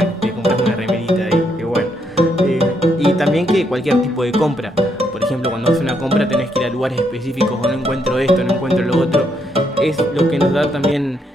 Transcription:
0.00 0.22 G3 medium
0.00 0.43 C5 medium
0.22 0.44 A3 medium
0.45 0.66 G3 medium
0.45 0.52 B4 medium
0.50 0.58 A4 medium
0.59 1.30 B4 medium
0.66 0.88 A3 medium
0.89 1.10 G3 medium
1.09 1.30 F#3 medium
1.32 1.59 E3 medium
1.32 1.59 A4 medium
1.75 2.02 D3 medium
1.75 2.02 B4 medium
2.18 2.39 E3 medium
2.18 2.45 C5 medium
2.38 2.60 F#3 medium
2.61 2.82 G3 medium
2.61 2.88 B4 medium
2.82 3.04 E3 medium
3.05 3.26 F#3 medium
3.05 3.32 A4 medium
3.27 3.48 G3 medium
3.48 3.75 A3 medium
3.48 3.75 F#4 medium
3.91 4.18 B3 medium
3.91 4.18 G4 medium
4.34 4.62 A3 medium
4.34 4.61 A4 medium
4.78 5.63 G3 medium
4.78 4.99 B4 medium
5.00 5.22 C5 medium
5.22 5.44 D5 medium
5.45 5.66 E5 medium
5.66 5.94 E3 medium
5.66 5.88 D5 medium
5.89 6.10 F#5 medium
6.11 7.38 G#3 medium
6.11 6.32 E5 medium
6.33 6.54 D5 medium
6.56 6.82 C5 medium
6.98 7.25 B4 medium
7.41 8.25 A3 medium
7.41 7.62 C5 medium
7.64 7.84 D5 medium
7.85 8.06 E5 medium
8.06 8.27 C5 medium
8.28 8.49 F#3 medium
8.28 9.12 C#5 medium
8.49 8.70 G3 medium
8.71 8.91 F#3 medium
8.93 9.13 E3 medium
9.14 9.40 D3 medium
9.14 9.41 D5 medium
9.56 9.83 C#3 medium
9.56 9.77 E5 medium
9.77 9.99 C#5 medium
9.98 10.20 D3 medium
9.98 10.25 B4 medium
10.19 10.41 E3 medium
10.41 10.62 F#3 medium
10.41 10.68 A4 medium
10.64 10.84 D3 medium
10.84 10.91 G3 medium
10.84 10.91 A#4 medium

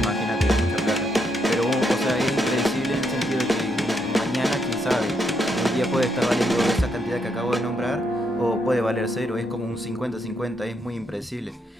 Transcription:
0.00 3.74 G#3 medium
0.00 0.74 A#3 medium
0.00 3.74 C#4 medium
0.00 0.75 F4 medium
0.00 6.79 G#5 medium
0.00 ride medium
0.40 0.60 B1 loud
0.40 ride medium
0.50 snare loud
0.58 0.68 F2 medium
0.58 kick medium
0.58 ride medium
0.78 3.75 B3 medium
0.78 6.74 D#4 medium
0.78 kick loud
0.78 ride medium
0.87 snare soft
0.96 ride medium
1.15 snare loud
1.15 ride medium
1.25 kick loud
1.34 ride medium
1.44 snare medium
1.52 kick loud
1.52 ride medium
1.62 ride soft
1.72 ride medium
1.82 snare soft
1.90 snare loud
1.90 ride medium
2.00 snare soft
2.09 kick medium
2.09 ride medium
2.19 snare soft
2.27 kick loud
2.27 ride medium
2.37 snare medium
2.46 snare soft
2.46 ride medium
2.57 snare soft
2.65 snare loud
2.65 ride medium
2.76 kick medium
2.85 ride medium
2.94 kick medium
3.03 ride medium
3.21 kick medium
3.21 ride medium
3.31 ride soft
3.40 ride medium
3.50 snare loud
3.59 kick medium
3.59 ride medium
3.78 6.75 F#3 medium
3.78 6.75 C#4 medium
3.78 6.75 F4 medium
3.78 kick loud
3.78 ride medium
3.88 snare soft
3.97 ride medium
4.15 snare loud
4.15 ride medium
4.25 kick medium
4.34 ride medium
4.44 snare soft
4.52 kick loud
4.52 ride medium
4.62 ride soft
4.72 ride medium
4.91 snare loud
4.91 ride medium
5.01 snare soft
5.09 kick medium
5.09 ride medium
5.19 snare soft
5.29 kick loud
5.29 ride medium
5.39 snare soft
5.47 snare soft
5.47 ride medium
5.56 snare soft
5.65 snare loud
5.65 ride medium
5.75 kick medium
5.84 ride medium
5.94 kick medium
6.03 ride medium
6.22 snare medium
6.22 ride medium
6.31 snare loud
6.31 ride medium
6.41 snare medium
6.41 ride medium
6.50 snare loud
6.50 ride medium
6.59 snare medium
6.59 ride medium
6.64 snare medium
6.64 ride medium
6.68 snare loud
6.68 ride medium
6.78 10.54 G#3 medium
6.78 10.54 A#3 medium
6.78 10.54 B3 medium
6.78 10.54 F4 medium
6.78 kick loud
7.53 cross-stick medium

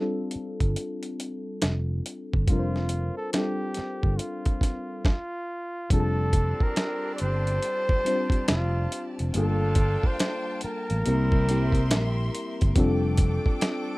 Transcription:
0.00 2.49 G3 medium
0.00 2.49 C4 medium
0.00 2.50 D4 medium
0.00 2.52 F4 medium
0.00 3.38 A4 medium
0.31 closed hi-hat medium
0.36 muted fingered electric bass stroke soft
0.60 0.75 G1 medium
0.60 kick medium
0.60 closed hi-hat soft
0.76 closed hi-hat medium
1.03 closed hi-hat soft
1.20 closed hi-hat medium
1.62 2.00 F1 medium
1.62 snare loud
1.62 closed hi-hat medium
2.06 closed hi-hat medium
2.33 2.48 G1 medium
2.33 kick medium
2.48 3.09 F1 medium
2.48 3.23 G3 medium
2.48 3.24 C4 medium
2.48 3.24 D4 medium
2.48 3.14 F4 medium
2.48 kick loud
2.48 closed hi-hat medium
2.52 3.25 F4 medium
2.52 2.58 A#4 medium
2.59 3.29 C5 medium
2.76 snare soft
2.89 closed hi-hat medium
3.17 3.32 A4 medium
3.33 4.80 G3 medium
3.33 4.81 C4 medium
3.33 4.81 D4 medium
3.33 4.19 G4 medium
3.33 snare medium
3.33 closed hi-hat medium
3.37 4.82 F4 medium
3.37 4.82 A4 medium
3.74 snare soft
3.74 closed hi-hat medium
3.79 muted fingered electric bass stroke soft
4.03 4.17 G1 medium
4.03 kick medium
4.17 5.04 F4 medium
4.17 closed hi-hat medium
4.46 kick medium
4.46 closed hi-hat soft
4.61 kick medium
4.61 snare soft
4.61 closed hi-hat medium
5.05 5.88 F4 medium
5.05 kick loud
5.05 snare medium
5.90 6.52 F1 medium
5.90 8.87 D3 medium
5.90 7.37 G3 medium
5.90 8.87 G3 medium
5.90 8.87 C4 medium
5.90 7.37 C4 medium
5.90 8.87 D4 medium
5.90 7.38 D4 medium
5.90 7.38 F4 medium
5.90 9.30 G4 medium
5.90 6.00 G#4 medium
5.90 6.65 A4 loud
5.90 9.30 D5 medium
5.90 9.30 A5 medium
5.90 kick loud
5.90 closed hi-hat medium
6.00 7.42 A5 medium
6.33 kick medium
6.33 closed hi-hat medium
6.60 7.15 A#4 loud
6.60 kick medium
6.76 snare medium
6.76 closed hi-hat medium
7.15 7.22 D5 medium
7.15 closed hi-hat medium
7.21 7.58 G1 medium
7.21 8.48 C5 loud
7.47 closed hi-hat soft
7.62 closed hi-hat medium
7.89 kick medium
8.05 9.18 G3 medium
8.05 9.18 C4 medium
8.05 9.18 D4 medium
8.05 9.19 F4 medium
8.05 9.19 C5 medium
8.05 snare soft
8.05 closed hi-hat medium
8.30 kick medium
8.30 closed hi-hat soft
8.48 8.86 F1 medium
8.48 9.08 F4 loud
8.48 snare loud
8.48 closed hi-hat medium
8.92 closed hi-hat medium
9.19 9.33 F1 medium
9.19 closed hi-hat soft
9.33 9.95 G1 loud
9.33 10.59 F3 medium
9.33 10.80 G3 medium
9.33 10.59 A#3 medium
9.33 10.81 A#3 medium
9.33 10.59 D4 medium
9.33 10.81 D4 medium
9.33 10.59 F4 medium
9.33 10.82 F4 medium
9.33 10.08 A4 medium
9.33 11.03 F5 medium
9.33 11.03 G5 medium
9.33 11.03 A5 medium
9.33 closed hi-hat medium
9.38 10.82 A4 medium
9.75 kick medium
9.75 closed hi-hat medium
10.03 10.63 C5 loud
10.03 kick medium
10.20 snare loud
10.20 closed hi-hat medium
10.61 12.31 A#4 loud
10.61 muted fingered electric bass stroke soft
10.61 closed hi-hat medium
10.90 11.04 A1 medium
10.90 closed hi-hat soft
11.05 11.92 C2 medium
11.05 12.31 G3 medium
11.05 11.43 G3 medium
11.05 11.43 A#3 medium
11.05 12.31 C4 medium
11.05 11.43 C4 medium
11.05 12.31 E4 medium
11.05 11.44 E4 medium
11.05 12.31 G4 medium
11.05 12.76 A#4 medium
11.05 11.44 A#4 medium
11.05 12.75 E5 medium
11.05 12.76 C6 medium
11.05 closed hi-hat medium
11.32 kick medium
11.47 12.60 G3 medium
11.47 12.61 A#3 medium
11.47 12.61 C4 medium
11.47 12.62 E4 medium
11.47 snare soft
11.47 closed hi-hat medium
11.51 12.62 G4 medium
11.72 kick medium
11.72 closed hi-hat soft
11.91 12.29 A#1 medium
11.91 snare loud
11.91 closed hi-hat medium
12.35 closed hi-hat medium
12.61 12.76 G1 medium
12.61 kick loud
12.61 closed hi-hat soft
12.75 13.38 F1 loud
12.75 13.98 G3 medium
12.75 13.98 A3 medium
12.75 13.98 C4 medium
12.75 13.98 D4 medium
12.75 13.98 F4 medium
12.75 13.98 A4 medium
12.75 13.98 G5 medium
12.75 13.98 D6 medium
12.75 kick loud
12.75 closed hi-hat medium
12.79 13.98 A4 medium
13.17 kick medium
13.17 closed hi-hat medium
13.46 kick medium
13.61 snare loud
13.61 closed hi-hat medium

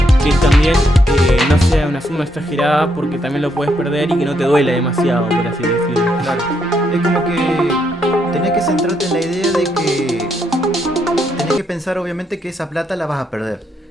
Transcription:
0.00 1.82 F3 medium
0.09 0.30 C4 medium
0.09 0.17 G5 medium
0.09 kick loud
0.09 closed hi-hat medium
0.20 0.28 F1 medium
0.20 0.27 G#4 loud
0.20 closed hi-hat soft
0.31 0.38 F1 loud
0.31 0.38 F4 medium
0.31 open hi-hat loud
0.42 0.49 F1 loud
0.42 0.62 F4 loud
0.42 closed hi-hat soft
0.52 0.60 F4 medium
0.52 kick loud
0.52 clap loud
0.52 closed hi-hat medium
0.63 0.71 F1 medium
0.63 0.74 F4 loud
0.63 closed hi-hat soft
0.74 0.82 F1 loud
0.74 0.82 G4 medium
0.74 0.95 G#4 loud
0.74 open hi-hat loud
0.85 0.93 F1 medium
0.85 closed hi-hat soft
0.96 1.00 F5 medium
0.96 kick loud
0.96 closed hi-hat medium
1.07 1.15 F1 medium
1.07 1.14 G#4 loud
1.07 1.74 A#4 loud
1.07 open hi-hat medium
1.18 1.25 F2 loud
1.18 1.22 G#4 loud
1.18 open hi-hat loud
1.29 1.36 F1 medium
1.29 1.33 C5 medium
1.29 closed hi-hat soft
1.39 clap loud
1.39 closed hi-hat medium
1.50 1.58 F2 medium
1.50 1.55 F4 medium
1.50 closed hi-hat soft
1.61 1.69 F2 loud
1.61 1.69 F4 medium
1.61 open hi-hat loud
1.72 1.80 F1 loud
1.72 1.77 F5 medium
1.72 closed hi-hat soft
1.83 8.77 F3 medium
1.83 1.90 F4 medium
2.05 2.12 G#4 medium
2.15 2.23 D#4 medium
2.48 2.56 F4 medium
2.59 2.67 C5 medium
2.70 2.77 G5 medium
2.81 2.88 G#4 loud
3.02 3.10 D#4 medium
3.13 3.21 F4 medium
3.24 3.29 F5 medium
3.35 3.43 F4 medium
3.46 3.50 F4 medium
3.57 3.64 G5 medium
3.68 3.75 G#4 loud
3.78 3.86 F4 medium
4.00 4.08 F4 medium
4.11 4.21 F4 loud
4.22 4.30 G4 medium
4.44 4.48 F5 medium
4.55 4.62 G#4 loud
4.65 4.75 F4 medium
4.76 4.81 F4 medium
4.98 5.08 F4 loud
5.09 5.17 F5 medium
5.20 5.24 G#4 medium
5.31 5.38 F4 medium
5.31 5.51 G#4 loud
5.52 5.60 G#4 medium
5.63 5.71 D#4 medium
5.63 5.84 A#4 loud
5.96 6.04 F4 medium
5.96 6.24 G#4 medium
6.07 6.14 C5 loud
6.18 6.25 G5 medium
6.29 6.36 G#4 loud
6.39 6.60 A#4 medium
6.50 6.58 D#4 medium
6.61 6.69 F4 medium
6.72 6.93 G#4 loud
6.72 6.77 F5 medium
6.83 6.90 F4 medium
6.94 6.98 F4 medium
7.05 7.25 F4 loud
7.05 7.12 G5 medium
7.16 7.23 G#4 loud
7.26 7.34 F4 medium
7.37 7.58 C4 loud
7.48 7.56 F4 medium
7.59 7.69 F4 loud
7.70 7.91 C4 loud
7.70 7.77 G4 medium
7.92 7.96 F5 medium
7.92 swell medium
8.02 8.70 C4 loud
8.02 8.10 G#4 loud
8.13 8.21 G#4 medium
8.24 8.32 G5 medium
8.46 8.53 C5 medium
8.57 8.67 F5 medium
8.68 8.75 D#4 loud
8.79 11.58 F3 medium
8.79 8.86 F4 medium
8.79 8.99 F4 loud
8.79 closed hi-hat medium
8.79 riser medium
8.89 closed hi-hat soft
9.00 9.08 G#4 medium
9.00 open hi-hat loud
9.11 9.19 D#4 medium
9.11 9.32 G4 loud
9.11 closed hi-hat soft
9.22 closed hi-hat medium
9.33 closed hi-hat soft
9.44 9.51 F4 medium
9.44 9.71 F4 loud
9.44 open hi-hat loud
9.55 9.62 C5 loud
9.55 closed hi-hat soft
9.65 9.73 G5 medium
9.65 closed hi-hat medium
9.76 9.84 G#4 loud
9.76 open hi-hat medium
9.87 10.08 G4 medium
9.87 open hi-hat loud
9.98 10.06 D#4 medium
9.98 closed hi-hat soft
10.09 10.17 F4 medium
10.09 closed hi-hat medium
10.20 10.41 F4 medium
10.20 10.24 F5 medium
10.20 closed hi-hat soft
10.31 10.38 F4 medium
10.31 open hi-hat loud
10.42 10.46 F4 medium
10.42 closed hi-hat soft
10.52 10.73 C4 medium
10.52 10.60 G5 medium
10.52 closed hi-hat medium
10.63 10.71 G#4 loud
10.63 closed hi-hat soft
10.74 10.82 F4 medium
10.74 open hi-hat loud
10.85 11.06 D#4 loud
10.85 closed hi-hat soft
10.96 11.03 F4 medium
10.96 closed hi-hat medium
11.07 11.17 F4 loud
11.07 closed hi-hat soft
11.18 11.38 C4 loud
11.18 11.25 G4 medium
11.18 open hi-hat loud
11.29 closed hi-hat soft
11.39 11.44 F5 medium
11.39 closed hi-hat medium
11.50 11.58 C4 loud
11.50 11.58 G#4 loud
11.50 open hi-hat medium

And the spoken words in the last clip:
que también eh, no sea una suma exagerada porque también lo puedes perder y que no te duela demasiado, por así decirlo. Claro. Es como que tenés que centrarte en la idea de que tenés que pensar obviamente que esa plata la vas a perder.